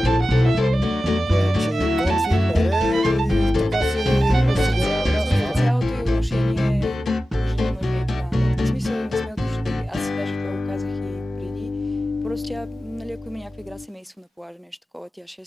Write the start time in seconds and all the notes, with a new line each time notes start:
0.03 A#1 E3 G3 C4 E4 A4 A5
0.22 F#5
0.29 B1 E3 G3 C4 E4 A4
0.46 E5
0.55 C2 E3 G3 C4 E4 A4
0.63 C5
0.73 D5
0.79 D2 D3 F#3 A3 D4 F#4
1.04 E2 D3 F#3 A3 D4 F#4
1.29 F#2 D3 F#3 A3 D4 F#4
1.54 A2 D3 F#3 A3 D4 F#4
1.74 E5
1.79 D2 D3 F#3 A3 E4 F#4
1.98 F#5
2.04 E2 D3 F#3 A3 E4 F#4
2.10 A5
2.24 F#5
2.30 F#2 D3 F#3 A3 E4 F#4 E5
2.55 E2 D3 F#3 A3 E4 F#4
2.72 A5
2.80 A1 E3 G3 C4 E4 A4
2.93 B5, muted upright bass stroke
3.04 C2 E3 G3 C4 E4 A4 C6
3.18 A5
3.30 G1 E3 G3 C4 E4 A4 G5
3.54 A1 E3 G3 C4 E4 A4
3.72 F#5
3.80 D2 D3 A3 C4 F#4 A4
3.97 G5
4.06 C2 D3 A3 C4 F#4 A4
4.23 A5
4.29 B1 D3 A3 C4 F#4 A4
4.34 F#5
4.48 D5
4.55 A1 D3 A3 C4 F#4 A4 F#5
4.75 G5
4.80 G1 D3 G3 B3 D4 G4
5.05 D2 D3 G3 B3 D4 G4
5.30 G2 D3 G3 B3 D4 G4
5.44 muted upright bass stroke
5.55 B2 D3 G3 B3 D4 G4
5.81 A1 E3 G3 C4 E4 A4
6.05 A1 E3 G3 C4 E4 A4
6.31 B1 E3 G3 C4 E4 A4
6.56 C2 E3 G3 C4 E4 A4
6.81 D2 D3 A3 C4 F#4 A4
7.06 D3 A3 C4 F#4 A4
7.31 A1 D3 A3 C4 F#4 A4
7.58 D3 A3 C4 F#4 A4
7.81 B1 B2 F#3 A3 D4 F#4
8.08 B2 F#3 A3 D4 F#4
8.32 B1 B2 F#3 A3 D4 F#4
8.57 C2 B2 F#3 A3 D4 F#4
8.82 D2 D3 A3 C4 F#4 A4
9.11 D3 A3 C4 F#4 A4
9.37 A1 D3 A3 C4 F#4 A4
9.65 D3 A3 C4 F#4 A4
9.93 G1 G2 D3 B3 D4 G4